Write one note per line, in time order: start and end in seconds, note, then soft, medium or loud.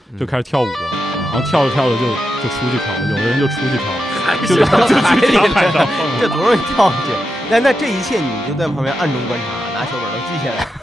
0.54 0.74 B4 medium
0.75 1.11 D5 medium
0.93 1.12 G2 medium
0.93 1.13 D3 medium
0.93 1.13 G3 loud
1.14 1.30 G2 medium
1.14 1.30 D3 medium
1.14 1.33 D5 medium
1.34 1.50 G2 medium
1.34 1.50 D3 medium
1.34 1.53 E5 medium
1.54 2.14 C3 medium
1.54 2.15 G3 loud
1.54 2.15 C4 loud
1.54 1.76 D5 medium
1.76 2.17 C5 medium
2.15 2.75 C#3 medium
2.15 2.76 G#3 loud
2.15 2.76 C#4 medium
2.15 2.37 D#5 medium
2.38 2.77 F5 loud
2.76 2.95 G2 medium
2.76 2.95 D3 medium
2.76 2.96 G3 medium
2.76 3.15 G5 medium
2.96 3.13 G2 medium
2.96 3.13 D3 medium
3.17 3.36 F2 medium
3.17 3.37 C3 medium
3.17 3.37 F3 loud
3.17 3.36 A5 medium
3.37 3.53 G2 medium
3.37 3.53 D3 medium
3.37 3.76 G5 loud
3.57 3.77 G2 medium
3.57 3.77 D3 loud
3.57 3.77 G3 loud
3.78 4.18 C3 medium
3.78 4.18 G3 medium
3.78 4.18 C4 loud
3.78 3.99 C5 medium
3.99 4.39 D5 medium
4.19 4.37 G2 medium
4.19 4.38 D3 loud
4.19 4.39 G3 loud
4.38 4.55 G2 medium
4.38 4.55 D3 medium
4.38 4.77 D5 medium
4.59 4.75 G2 medium
4.59 4.75 D3 medium
4.79 5.39 C3 medium
4.79 5.40 G3 medium
4.79 5.40 C4 loud
4.79 4.99 E5 medium
4.99 5.37 D5 medium
5.40 6.00 C#3 medium
5.40 6.01 G#3 medium
5.40 6.01 C#4 medium
5.40 5.82 C#5 medium
5.82 7.20 D5 medium
6.01 6.21 G2 medium
6.01 6.21 D3 medium
6.01 6.22 G3 medium
6.22 6.38 G2 medium
6.22 6.39 D3 medium
6.42 6.62 F2 medium
6.42 6.62 C3 medium
6.42 6.61 F3 medium
6.62 7.02 F3 medium
6.62 7.03 C4 medium
6.62 7.03 F4 loud
7.03 7.23 G2 medium
7.03 7.23 D3 medium
7.03 7.23 G3 loud
7.23 7.43 C3 medium
7.23 7.44 G3 medium
7.23 7.44 C4 medium
7.44 7.84 G2 medium
7.44 7.84 D3 medium
7.44 7.85 G3 medium
7.84 8.04 A#2 medium
7.84 8.04 F3 medium
7.84 8.05 A#3 medium
8.05 8.45 F3 medium
8.05 8.46 C4 medium
8.05 8.46 F4 medium
8.47 8.63 G2 medium
8.47 8.63 D3 medium
8.67 8.83 G2 soft
8.67 8.83 D3 medium
8.87 9.27 G2 medium
8.87 9.28 D3 medium
8.87 9.28 G3 medium
9.28 9.88 A#2 medium
9.28 9.88 F3 medium
9.28 9.90 A#3 medium
9.88 10.49 F3 medium
9.88 10.49 C4 medium
9.88 10.50 F4 medium
10.50 10.65 A#2 medium
10.50 10.65 F3 medium
10.50 10.65 A#3 medium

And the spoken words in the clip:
就开始跳舞，然然后跳着跳着就就出去跳了，有的人就出去跳了， 还就是到就海里去甲板了，上蹦了。这多容易跳下去。那那这一切你就在旁边暗中观察，拿小本都记下来，